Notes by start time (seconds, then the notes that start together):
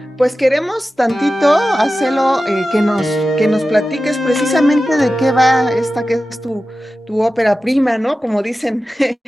Already playing: C3 G3 C4 D#4
1.05 A#4
1.09 G3 G4
1.15 G5
1.81 G4
2.05 F4 F5
2.75 F4
2.98 D#3 D#4 D#5
3.70 D#4
3.93 C4 C5
4.86 A#4
4.92 G4
4.99 A#2 A#4
5.08 C5
5.14 A#4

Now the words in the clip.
pues queremos tantito hacerlo, eh, que, nos, que nos platiques precisamente de qué va esta que es tu, tu ópera prima, ¿no? Como dicen